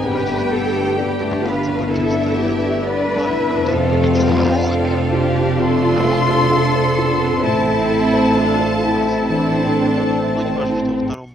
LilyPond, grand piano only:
\new Staff \with { instrumentName = "Grand piano" } { \time 4/4 \key f \lydian \tempo 4 = 65 g,16 b16 a'16 b'16 d''16 b'16 d'16 b16 d16 b16 a'16 b'16 d''16 b'16 d'16 b16 | f,16 c'16 a'16 c''16 f''16 c''16 f'16 c'16 c16 c'16 a'16 c''16 f''16 c''16 f'16 c'16 | a,16 c'16 a'16 c''16 e''16 c''16 e'16 c'16 e16 c'16 a'16 c''16 e''16 c''16 e'16 c'16 | }